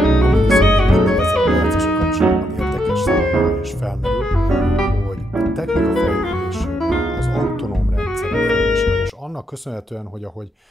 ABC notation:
X:1
M:4/4
L:1/16
Q:"Swing" 1/4=210
K:C#m
V:1 name="Alto saxophone"
D2 F2 A2 c2 d2 F2 A2 c2 | d2 B2 G2 D8- D2 | z4 F2 A2 B2 c2 ^B3 z | z8 B2 G2 E2 C2 |
=D2 =G2 z8 z2 _B2 | A2 B2 G2 ^E2 F2 A,2 C2 =E2 | ^E12 z2 G2 | F2 G2 ^A2 A8- A2 |]
V:2 name="Grand piano"
[F,A,CDG]4 z2 [F,A,CDG]2 z4 [F,A,CDG]2 z2 | z4 [F,B,CDG]2 z8 [F,A,CDF]2 | z8 z2 [E,G,^B,DF]2 z2 [C,,E,G,=B,DG]2 | z12 z2 [=G,B,=DF]2- |
[=G,B,=DF]4 z6 [G,_B,CE]2 z4 | [F,A,CE]6 z8 z2 | [^E,G,B,D]2 z4 [E,G,B,D]2 z8 | z4 [G,^A,CD]6 z6 |]
V:3 name="Upright bass" clef=bass
B,,,4 G,,,4 F,,,4 F,,4 | E,,2 z2 D,,4 F,,4 E,,4 | D,,4 C,,2 z2 G,,2 z2 E,,4 | C,,4 B,,,4 G,,,4 F,,,4 |
E,,,4 =G,,,2 z2 A,,,4 C,,4 | =D,,4 E,,2 z2 F,,4 E,,4 | C,,4 B,,,4 C,,4 G,,,4 | F,,,4 ^A,,,4 G,,,4 F,,,4 |]